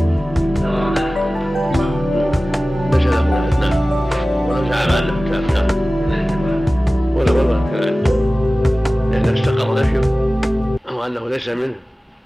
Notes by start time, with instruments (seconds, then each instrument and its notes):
Already playing: 808-style bass E2, analog synth pad D3 G3 E4, fm electric piano E3 B3 F#4 G4 D5
0.16 808-style bass D1, cajon slap
0.36 808-style bass E1, cajon bass
0.56 cajon bass
0.95 fm electric piano B4 G5, cajon slap
1.15 fm electric piano D5 B5, cajon slap
1.35 fm electric piano A5, cajon slap
1.54 fm electric piano B4 G5
1.70 fm electric piano D3 C4, analog synth pad F#3 D4
1.74 808-style bass D1, analog synth pad C3, fm electric piano E4 F#4, cajon bass
1.78 fm electric piano D5
1.93 cajon slap
2.13 cajon slap
2.33 808-style bass D1, cajon bass
2.54 cajon slap
2.72 cajon slap
2.92 808-style bass D2, fm electric piano D6, cajon bass
3.12 fm electric piano A5, cajon bass, cajon slap
3.32 808-style bass A1, fm electric piano F#5, cajon slap
3.52 808-style bass A1, cajon bass
3.71 fm electric piano E5, cajon bass
3.91 fm electric piano D5
4.11 fm electric piano C5, cajon slap
4.30 cajon slap
4.50 fm electric piano D5, cajon slap
4.85 fm electric piano E3 B3
4.90 808-style bass E1, analog synth pad D3 G3 E4, fm electric piano F#4 G4, cajon bass
4.94 fm electric piano D5
5.09 cajon slap
5.29 cajon slap
5.49 808-style bass B1, cajon bass
5.69 808-style bass E1, cajon slap
5.88 cajon slap
6.08 808-style bass E1, cajon slap
6.29 cajon slap
6.48 cajon slap
6.67 808-style bass B1, cajon bass
6.87 cajon bass
7.25 808-style bass B1, fm electric piano E3 B3 F#4 G#4, analog synth pad G#3 E4, cajon slap
7.29 fm electric piano C5
7.35 fm electric piano D5
7.46 cajon slap
7.66 cajon slap
8.01 fm electric piano A2 A3, analog synth pad C3 A3 G4
8.05 808-style bass A1, fm electric piano G4 B4, cajon bass
8.10 fm electric piano C5
8.25 cajon slap
8.44 cajon slap
8.65 808-style bass A1, cajon bass
8.85 cajon slap
9.04 cajon slap
9.24 808-style bass A2, cajon bass
9.43 cajon bass
9.64 cajon slap
9.83 808-style bass A1, cajon bass
10.03 cajon bass
10.43 cajon slap
10.62 cajon slap